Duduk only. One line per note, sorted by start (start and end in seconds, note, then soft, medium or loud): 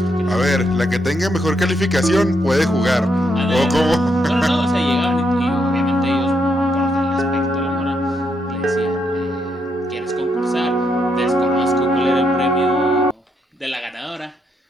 2.58 3.08 A3 medium
3.07 3.32 B3 medium
3.31 3.57 A3 medium
3.55 5.50 B3 medium
5.48 8.39 C#4 loud
10.33 11.31 B3 medium
11.29 12.77 C#4 loud
12.75 13.11 D4 medium